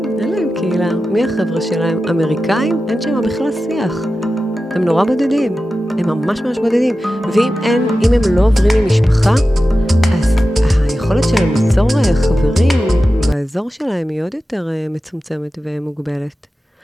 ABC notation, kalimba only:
X:1
M:4/4
L:1/16
Q:"Swing 16ths" 1/4=90
K:Am
V:1 name="Kalimba"
E E G E, A, A, A, C C A E E G E, A, A, | A, C C A E E G E, A, A, A, C C A E E | G E, A, A, A, C C A E E G, E, G, D C A, | A, A, A, C C A E E G E, A, A, A, C C A |
E E G E, A, A, A, C C A E E G E, A, A, |]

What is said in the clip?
אין להם קהילה. מי החבר'ה שלהם? אמריקאים? אין שם בכלל שיח. הם נורא בודדים. הם ממש ממש בודדים. ואם אין, אם הם לא עוברים ממשפחה, אז היכולת שלהם ליצור אה, חברים באזור שלהם היא עוד יותר אה, מצומצמת ומוגבלת.